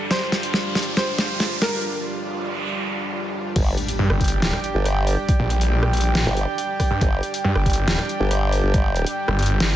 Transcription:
Already playing: supersaw synth G3 D4, riser
0.11 supersaw synth F4, grand piano C5, snare, closed hi-hat
0.32 snare, closed hi-hat
0.43 closed hi-hat
0.54 snare
0.75 snare, closed hi-hat
0.79 closed hi-hat
0.83 closed hi-hat
0.97 grand piano C5, snare, closed hi-hat
1.19 snare, closed hi-hat
1.40 snare, closed hi-hat
1.62 grand piano A#4, snare, closed hi-hat
1.83 noise sweep
3.56 wobble bass G1, supersaw synth G3 D4 G4, kick, closed hi-hat, crash, impact
3.77 closed hi-hat
3.88 brass ensemble G4 D5 G5, closed hi-hat
3.99 detuned saw bass G2
4.10 detuned saw bass G1, cross-stick
4.21 kick, closed hi-hat
4.24 closed hi-hat
4.28 closed hi-hat
4.42 snare, closed hi-hat
4.53 cross-stick
4.64 closed hi-hat
4.75 wobble bass G1
4.85 cross-stick, closed hi-hat
5.07 open hi-hat
5.29 kick, closed hi-hat
5.40 detuned saw bass A#1
5.50 closed hi-hat
5.61 brass ensemble G4 D5 G5, closed hi-hat
5.83 cross-stick
5.93 closed hi-hat
5.97 closed hi-hat
6.01 closed hi-hat
6.15 snare, closed hi-hat
6.26 wobble bass G1
6.37 closed hi-hat
6.58 closed hi-hat
6.80 kick, cross-stick, open hi-hat
6.91 detuned saw bass G2
7.01 wobble bass G1, kick, closed hi-hat
7.23 closed hi-hat
7.34 brass ensemble G4 D5 G5, closed hi-hat
7.44 detuned saw bass G2
7.55 detuned saw bass G1, cross-stick
7.66 kick, closed hi-hat
7.70 closed hi-hat
7.73 closed hi-hat
7.88 snare, closed hi-hat
7.99 cross-stick
8.09 closed hi-hat
8.20 wobble bass G1
8.31 cross-stick, closed hi-hat
8.52 open hi-hat
8.63 wobble bass G1
8.74 kick, closed hi-hat
8.96 closed hi-hat
9.06 brass ensemble G4 D5 G5, closed hi-hat
9.28 detuned saw bass G1, cross-stick
9.39 closed hi-hat
9.42 closed hi-hat
9.46 detuned saw bass G1, closed hi-hat
9.60 snare, closed hi-hat

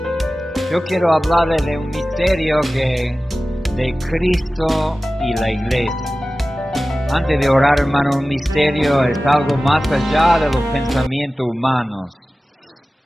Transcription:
Already playing: upright bass D2, grand piano E3 F#3 C4 A4 B4
0.04 grand piano C5
0.20 grand piano D5, kick, closed hi-hat
0.55 upright bass F#2, grand piano C5, snare, closed hi-hat
0.89 grand piano A4, closed hi-hat
1.24 upright bass F#1, grand piano B4, kick, closed hi-hat
1.58 upright bass G1, grand piano F#3 A3 B3 A4, kick, closed hi-hat
1.93 grand piano C5, closed hi-hat
2.13 grand piano D5
2.27 kick, closed hi-hat
2.63 upright bass B1, snare, closed hi-hat
2.97 closed hi-hat
3.30 upright bass D#1, grand piano F#3 A3 B3, closed hi-hat
3.65 upright bass E1, grand piano F3 G#3 D4, kick, closed hi-hat
4.00 closed hi-hat
4.34 kick, closed hi-hat
4.69 upright bass G#1, snare, closed hi-hat
5.02 grand piano E5, closed hi-hat
5.20 grand piano F5
5.37 upright bass G#1, grand piano G5, closed hi-hat
5.71 upright bass A1, grand piano C3 G3 B3, kick, closed hi-hat
5.88 grand piano B5
6.04 grand piano G5, closed hi-hat
6.22 grand piano F#5
6.40 grand piano E5, kick, closed hi-hat
6.57 grand piano D5
6.73 upright bass C2, grand piano C3 G3 B3 F#5, snare, closed hi-hat
6.90 grand piano E5
7.07 grand piano D5, closed hi-hat
7.24 grand piano C5
7.42 upright bass C#2, grand piano E5, closed hi-hat
7.58 grand piano D5
7.77 upright bass D2, grand piano E3 C4 F#4, kick, closed hi-hat
8.12 closed hi-hat
8.46 horn section G3, kick, closed hi-hat
8.78 upright bass D#2, grand piano C#3 F3 G3 C4, snare
8.83 horn section C#3 G3 A#3
9.15 high tom
9.32 mid tom
9.49 upright bass G1, horn section D#3 G3 C4, mid tom
9.67 floor tom
9.84 upright bass G#1, grand piano G#2 A#3 C4 D#4 G4 A#4, kick, crash
10.19 ride
10.53 horn section A#3, kick, ride
10.87 upright bass C2, grand piano C3 A#3 C4 E4 G4 A4, horn section E3 G3, snare, ride
10.91 horn section C4
10.96 grand piano A#4

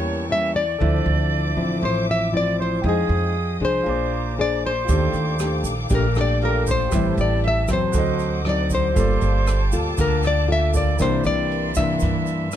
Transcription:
Already playing: upright bass E2, nylon-string guitar E3 G3 A#3 C#4 C#5, grand piano G4 A#4 C#5 E5, string section A#4 G5 A5 C#6, flute C#5
0.29 nylon-string guitar G3 A#3 C#4 E5, flute E5
0.55 flute D5, nylon-string guitar D5
0.78 upright bass D2, nylon-string guitar D3 F3 C4 E4, grand piano A4 C5, string section C5 E5 D6
0.83 grand piano E5
1.06 upright bass D2
1.57 upright bass A1, nylon-string guitar F3 C4 E4
1.82 upright bass A1, nylon-string guitar A2 C5, flute C5
2.09 flute E5, nylon-string guitar E5
2.33 nylon-string guitar F3 C4 E4, flute D5
2.37 nylon-string guitar D5
2.59 flute C5, nylon-string guitar C5
2.82 upright bass F2, nylon-string guitar F3 G#3 D#4, flute G#4, grand piano C5 G5, string section G5 D#6
2.88 nylon-string guitar G#4, grand piano D#5
3.09 upright bass F2
3.60 upright bass C2, nylon-string guitar D4 G#4 C5, flute C5
3.65 nylon-string guitar C5
3.83 upright bass A#1, nylon-string guitar A#3, grand piano F4 G#4 C5, string section C5 A#5 D6
3.89 grand piano D5
4.38 nylon-string guitar D4 G#4 C5 D5, flute D5
4.65 flute C5, nylon-string guitar C5
4.84 grand piano F4 G4, shaker
4.89 upright bass D#2, nylon-string guitar D#3 A3 D4 G4, grand piano A4 D5, string section A4 F5 G5, kick, closed hi-hat
5.13 upright bass D#2, closed hi-hat, shaker
5.39 nylon-string guitar A3 D4 G4, cross-stick, closed hi-hat, shaker
5.63 upright bass A#1, closed hi-hat, shaker
5.89 upright bass A#1, nylon-string guitar A#2 A3 D4 G4, flute A#4, kick, closed hi-hat, shaker
5.95 nylon-string guitar A#4
6.15 nylon-string guitar A3 D4 G4, flute D5, cross-stick, closed hi-hat, shaker
6.21 nylon-string guitar D5
6.41 grand piano F4 G4 A4 D5, flute A#4, nylon-string guitar A#4, closed hi-hat
6.67 flute C5, kick, closed hi-hat, shaker
6.71 nylon-string guitar C5
6.89 upright bass A1, nylon-string guitar A2 G3, grand piano G4 B4, string section E5 A5, kick, cross-stick, closed hi-hat, shaker
6.93 nylon-string guitar C4 E4, grand piano C5 E5
7.17 upright bass A1, flute D5, nylon-string guitar D5, closed hi-hat, shaker
7.43 flute E5, closed hi-hat
7.48 nylon-string guitar E5
7.68 upright bass E2, nylon-string guitar F#3 C4, flute C5, kick, cross-stick, closed hi-hat, shaker
7.73 nylon-string guitar C5
7.92 upright bass D2, nylon-string guitar D3, grand piano F#4 A4, string section C5 D#5 F#5 D6, kick, closed hi-hat, shaker
7.96 grand piano C5 D#5
8.19 closed hi-hat, shaker
8.45 nylon-string guitar F#3 C4 D#4, flute D5, cross-stick, closed hi-hat
8.49 nylon-string guitar D5
8.70 flute C5, kick, closed hi-hat, shaker
8.75 nylon-string guitar C5
8.93 upright bass G1, nylon-string guitar G3 A#3 F4 A4, grand piano F4 A4, kick, closed hi-hat, shaker
8.98 grand piano D5, string section F5 G5 A5 D6
9.21 upright bass G1, closed hi-hat, shaker
9.47 cross-stick, closed hi-hat, shaker
9.72 upright bass D2, nylon-string guitar A#3 F4 A4, closed hi-hat, shaker
9.97 upright bass D2, nylon-string guitar D3 A#4, flute A#4, kick, closed hi-hat, shaker
10.23 flute D5, cross-stick, closed hi-hat, shaker
10.27 nylon-string guitar D5
10.47 nylon-string guitar A#3 F4 A4, flute E5, closed hi-hat
10.52 nylon-string guitar E5
10.73 grand piano F4 A4 A#4 D5, flute D5, kick, closed hi-hat, shaker
10.77 nylon-string guitar D5
10.97 upright bass C2, nylon-string guitar C3 E3 A#3 D4, grand piano E4 G4 A#4, string section A#4 D5 E5 C6, flute C5, kick, cross-stick, closed hi-hat, shaker
11.02 nylon-string guitar C5, grand piano D5
11.24 upright bass C2, flute D5, nylon-string guitar D5, closed hi-hat, shaker
11.51 closed hi-hat
11.75 upright bass G2, nylon-string guitar E3 A#3 D4 E5, flute E5, kick, cross-stick, closed hi-hat, shaker
12.00 nylon-string guitar G2, upright bass G2, kick, closed hi-hat, shaker
12.26 closed hi-hat, shaker
12.51 cross-stick, closed hi-hat, shaker

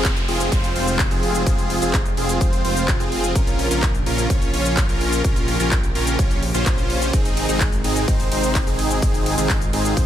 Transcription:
Already playing: detuned saw bass F1, analog synth pad C3 F3 G#3 F4, supersaw synth C4 F4 G#4, downlifter
0.05 kick, clap, closed hi-hat, shaker
0.17 closed hi-hat, shaker
0.28 detuned saw bass F1, supersaw synth C4 F4 G#4, open hi-hat
0.40 closed hi-hat, shaker
0.52 detuned saw bass F1, supersaw synth C4 F4 C5, kick, closed hi-hat, shaker
0.64 closed hi-hat, shaker
0.76 detuned saw bass F1, supersaw synth C4 F4 C5, open hi-hat
0.88 closed hi-hat, shaker
0.99 kick, clap, closed hi-hat, shaker
1.11 detuned saw bass F1, supersaw synth C4 F4 G#4, closed hi-hat, shaker
1.23 open hi-hat
1.35 closed hi-hat, shaker
1.47 detuned saw bass F1, supersaw synth C4 F4 G#4, kick, closed hi-hat, shaker
1.58 closed hi-hat, shaker
1.70 open hi-hat
1.82 detuned saw bass F1, supersaw synth C4 F4 G#4, closed hi-hat, shaker
1.94 kick, clap, closed hi-hat, shaker
2.06 closed hi-hat, shaker
2.17 detuned saw bass F1, supersaw synth C4 F4 G#4, open hi-hat
2.29 closed hi-hat, shaker
2.41 detuned saw bass F1, supersaw synth C4 F4 C5, kick, closed hi-hat, shaker
2.53 closed hi-hat, shaker
2.65 detuned saw bass F1, supersaw synth C4 F4 C5, open hi-hat
2.77 closed hi-hat, shaker
2.88 kick, clap, closed hi-hat, shaker
3.00 detuned saw bass F1, supersaw synth C4 F4 G#4, closed hi-hat, shaker
3.12 open hi-hat
3.24 closed hi-hat, shaker
3.35 detuned saw bass A#1, analog synth pad C#3 A#3, supersaw synth C#4 F4 A#4, kick, closed hi-hat, shaker
3.47 closed hi-hat, shaker
3.59 open hi-hat
3.71 detuned saw bass A#1, supersaw synth C#4 F4 A#4, closed hi-hat, shaker
3.83 kick, clap, closed hi-hat, shaker
3.95 closed hi-hat, shaker
4.06 detuned saw bass A#1, supersaw synth C#4 F4 A#4, open hi-hat
4.18 closed hi-hat, shaker
4.30 detuned saw bass A#1, supersaw synth C#4 F4 C#5, kick, closed hi-hat, shaker
4.42 closed hi-hat, shaker
4.53 detuned saw bass A#1, supersaw synth C#4 F4 C#5, open hi-hat
4.65 closed hi-hat, shaker
4.77 kick, clap, closed hi-hat, shaker
4.89 detuned saw bass A#1, supersaw synth C#4 F4 A#4, closed hi-hat, shaker
5.01 open hi-hat
5.13 closed hi-hat, shaker
5.24 detuned saw bass A#1, supersaw synth C#4 F4 A#4, analog synth pad G4, kick, closed hi-hat, shaker
5.36 closed hi-hat, shaker
5.48 open hi-hat
5.60 detuned saw bass A#1, supersaw synth C#4 F4 A#4, closed hi-hat, shaker
5.71 kick, clap, closed hi-hat, shaker
5.83 closed hi-hat, shaker
5.95 detuned saw bass A#1, supersaw synth C#4 F4 A#4, open hi-hat
6.07 closed hi-hat, shaker
6.19 detuned saw bass A#1, supersaw synth C#4 F4 C#5, kick, closed hi-hat, shaker
6.31 closed hi-hat, shaker
6.43 open hi-hat
6.54 detuned saw bass A#1, supersaw synth C#4 F4 C5, closed hi-hat, shaker
6.66 detuned saw bass A#1, supersaw synth C#4 F4 C5, kick, clap, closed hi-hat, shaker
6.78 closed hi-hat, shaker
6.90 open hi-hat
7.02 closed hi-hat, shaker
7.13 detuned saw bass G#1, analog synth pad C3 D#3 G#3 D#4, supersaw synth C4 D#4 G#4, kick, closed hi-hat, ride, shaker
7.25 closed hi-hat, shaker
7.37 open hi-hat, ride
7.49 detuned saw bass G#1, supersaw synth C4 D#4 G#4, closed hi-hat, shaker
7.61 kick, clap, closed hi-hat, ride, shaker
7.73 closed hi-hat, shaker
7.84 detuned saw bass G#1, supersaw synth C4 D#4 G#4, open hi-hat, ride
7.96 closed hi-hat, shaker
8.08 detuned saw bass G#1, supersaw synth C4 D#4 C5, kick, closed hi-hat, ride, shaker
8.20 closed hi-hat, shaker
8.32 detuned saw bass G#1, supersaw synth C4 D#4 C5, open hi-hat, ride
8.43 closed hi-hat, shaker
8.55 kick, clap, closed hi-hat, ride, shaker
8.67 detuned saw bass G#1, supersaw synth C4 D#4 G#4, closed hi-hat, shaker
8.79 open hi-hat, ride
8.91 closed hi-hat, shaker
9.02 detuned saw bass G#1, supersaw synth C4 D#4 G#4, analog synth pad F4, kick, closed hi-hat, ride, shaker
9.14 closed hi-hat, shaker
9.26 open hi-hat, ride
9.38 detuned saw bass G#1, supersaw synth C4 D#4 G#4, closed hi-hat, shaker
9.50 kick, clap, closed hi-hat, ride, shaker
9.62 closed hi-hat, shaker
9.73 detuned saw bass G#1, supersaw synth C4 D#4 G#4, open hi-hat, ride
9.85 closed hi-hat, shaker
9.97 detuned saw bass G#1, supersaw synth C4 D#4 C5, kick, closed hi-hat, ride, shaker

